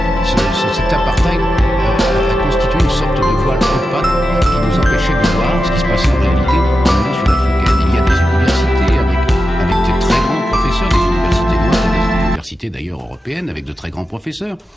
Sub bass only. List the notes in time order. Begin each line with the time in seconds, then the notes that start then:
Already playing: E1
0.78 E1
1.18 E1
1.59 G1
2.00 E1
2.40 E1
2.80 D1
3.21 D1
4.02 D1
4.42 D1
4.83 F1
5.24 D1
5.65 D1
6.05 C2
6.46 C2
7.26 C2
7.67 C2
8.07 E2
8.48 C2
8.89 C2
9.29 F1
9.70 F1
10.52 F1
10.91 F1
11.32 A1
11.72 F1
12.13 F1